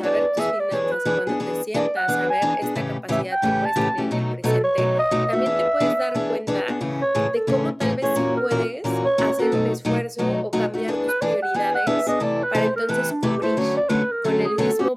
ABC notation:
X:1
M:4/4
L:1/16
Q:"Swing" 1/4=177
K:A
V:1 name="Clarinet"
d4 e2 d2 c2 B4 z2 | z4 d2 f4 g4 z2 | z4 e2 =g4 a4 z2 | z4 A2 c4 ^d4 e2- |
e12 z4 | z2 c4 A4 z4 c2- | c2 ^A4 z4 c4 =A2- | A2 z12 z2 |
z2 B2 d2 f2 g2 f2 e2 ^d2 | d2 B2 =c2 _B2 =B2 D2 =G2 c2 | c2 d2 B2 _B2 A2 G2 A2 =G2 |]
V:2 name="Steel-string acoustic guitar"
[E,B,DG]2 z2 [E,B,DG] z3 [E,B,DG]2 z2 [E,B,DG] z [B,DG]2 | [E,B,DG]2 z2 [E,B,DG] z3 [E,B,DG]2 z2 [E,B,DG] z [B,DG]2 | [A,,C,E,A,C=G]2 z2 [A,,C,E,A,CG] z3 [A,,C,E,A,CG]2 z2 [A,,C,E,A,CG] z [E,A,CG]2 | [B,,F,A,^DF]2 z2 [B,,F,A,DF] z3 [B,,F,A,DF]2 z2 [B,,F,A,DF] z [A,DF]2 |
[E,B,DG]2 z2 [E,B,DG] z3 [E,B,DG]2 z2 [E,B,DG] z [B,DG]2 | [A,,C,E,A,CG]2 z2 [A,,C,E,A,CG] z3 [A,,C,E,A,CG]2 z2 [A,,C,E,A,CG] z [E,A,CG]2 | [^A,,E,^A,CF^A]2 z2 [A,,E,A,CFA] z3 [A,,E,A,CFA]2 z2 [A,,E,A,CFA] z [A,CFA]2 | [B,,F,A,^DF]2 z2 [B,,F,A,DF] z3 [B,,F,A,DF]2 z2 [B,,F,A,DF] z [A,DF]2 |
[E,B,DG]2 z2 [E,B,DG] z3 [E,B,DG]2 z2 [E,B,DG] z [B,DG]2 | [=C,E,A,EA]2 z2 [C,E,A,EA] z3 [C,E,A,EA]2 z2 [C,E,A,EA] z [A,EA]2 | [D,F,A,CF]2 z2 [D,F,A,CF] z3 [D,F,A,CF]2 z2 [D,F,A,CF] z [A,CF]2 |]